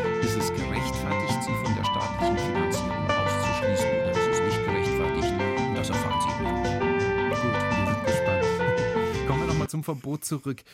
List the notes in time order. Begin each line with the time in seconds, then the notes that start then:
Already playing: F1 F3 A4 F5 G5 A5
0.03 F4 A4, low conga, low agogo
0.14 shekere
0.21 A1 F4 A4, shekere
0.39 F1 F4, high conga, low conga, low agogo
0.57 C2 C3 C4 E4 G4 E5 C6, shekere
0.61 C5
0.67 low conga
0.75 C5, low conga, low agogo, shekere
0.84 C2, high conga
0.92 G4, shekere
1.03 G2, low conga
1.11 C3 C5, low agogo, shekere
1.20 shekere
1.29 B2 C3 G5, high conga, low conga, low agogo, shekere
1.47 A1 A2 C5, shekere
1.57 low conga
1.64 G1 G2 A5 B5, muted clean electric guitar stroke, high conga, low conga, low agogo, shekere
1.84 D5 B5, low conga
1.92 E1, low conga
2.01 D5, low agogo, shekere
2.09 B1, high conga, low conga
2.19 B3 F4, low conga, low agogo
2.29 low conga, shekere
2.37 G1 B3 B4, shekere
2.54 E2 B3 G4, high conga, low conga, low agogo
2.71 B1 G2 D5, shekere
2.82 low conga
2.91 A4, low agogo
2.99 G1, high conga, low conga
3.09 A4 D5, shekere
3.16 G1, low conga
3.26 B3 B4, low agogo, shekere
3.35 low conga
3.43 B1 A4 A5, low conga, low agogo, shekere
3.53 low conga
3.61 G1 A4 B4 C5, shekere
3.69 low conga
3.79 F1 F3 A4 F5, high conga, low conga, low agogo, shekere
3.99 A4
4.05 F1, low conga
4.13 F4 A4, low agogo, shekere
4.23 F1, high conga, low conga
4.33 F4, low conga, low agogo
4.41 low conga, shekere
4.50 A1 F4 A4, shekere
4.67 F1 F4 G4, high conga, low conga, low agogo
4.84 C2 C3 E5 G5 C6, shekere
4.96 low conga
5.04 E4, low agogo
5.12 C2, high conga, low conga
5.21 E4 F4, shekere
5.31 G2, low conga
5.38 C4 G4 C5, low agogo, shekere
5.49 low conga
5.57 C3 G5, muted clean electric guitar stroke, high conga, low conga, low agogo, shekere
5.75 G#1 E4 C5, shekere
5.84 low conga
5.92 G1 G2 B3 A4 B4 D5 A5 B5, high conga, low conga, low agogo, shekere
6.11 D5 B5, low conga
6.20 E1, low conga
6.28 D5, low agogo, shekere
6.38 B1 G4, high conga, low conga
6.45 B3 F4, low conga, low agogo
6.56 shekere
6.64 G1 B3 B4, shekere
6.80 E2 B3 G4, high conga, low conga, low agogo
7.00 B1 G2, shekere
7.09 low conga
7.18 B3, low agogo
7.26 G1, high conga, low conga
7.32 A4 D5, shekere
7.43 G1, low conga
7.53 B3 B4, low agogo, shekere
7.61 low conga
7.71 B1 A5, muted clean electric guitar stroke, high conga, low conga, low agogo, shekere
7.80 low conga
7.87 E1 A4 D5, muted clean electric guitar stroke, shekere
7.97 low conga
8.05 F1 F3 F4 A4 C5 F5, high conga, low agogo, shekere
8.25 A4 A5, low conga, shekere
8.33 F1, low conga
8.41 F4 A4, low agogo, shekere
8.51 F1, shekere
8.59 F4 B4, low conga, low agogo
8.77 A1 A4, shekere
8.87 shekere
8.94 F1 F4 A4, high conga, low conga, low agogo
9.04 low conga, shekere
9.13 C2 C3 C4 G4 E5 C6, low conga, shekere
9.22 low conga
9.31 C4, low agogo, shekere
9.39 C2, high conga
9.49 C4, shekere
9.57 G2, low conga, shekere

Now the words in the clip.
Ist es gerechtfertigt, sie von der staatlichen Finanzierung auszuschließen oder ist es nicht gerechtfertigt? Und das erfahren Sie im Januar. Gut, wir sind gespannt. Kommen wir nochmal zum Verbot zurück.